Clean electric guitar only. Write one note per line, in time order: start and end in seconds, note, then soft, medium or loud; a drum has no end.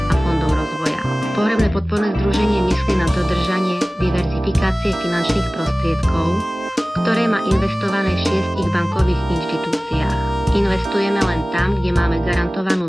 0.00 0.12 F3 soft
0.00 0.12 B3 medium
0.00 0.11 D4 soft
0.11 0.30 C3 medium
0.11 0.31 G3 medium
0.11 0.30 A#3 medium
0.11 0.29 E4 medium
0.31 muted clean electric guitar stroke soft
0.49 muted clean electric guitar stroke soft
0.86 muted clean electric guitar stroke soft
1.22 1.41 C3 medium
1.22 1.42 G3 medium
1.22 1.41 A#3 medium
1.22 1.40 E4 medium
1.41 muted clean electric guitar stroke soft
1.59 1.78 C3 medium
1.59 1.78 G3 medium
1.59 1.78 A#3 medium
1.59 1.77 E4 medium
1.78 muted clean electric guitar stroke medium
1.96 muted clean electric guitar stroke soft
2.15 2.33 G3 medium
2.15 2.34 A#3 medium
2.15 2.33 E4 medium
2.33 2.52 C3 medium
2.33 2.53 G3 medium
2.33 2.52 A#3 medium
2.33 2.51 E4 medium
2.52 muted clean electric guitar stroke medium
2.70 muted clean electric guitar stroke soft
2.88 3.09 G3 medium
2.88 3.08 A#3 medium
2.88 3.07 E4 medium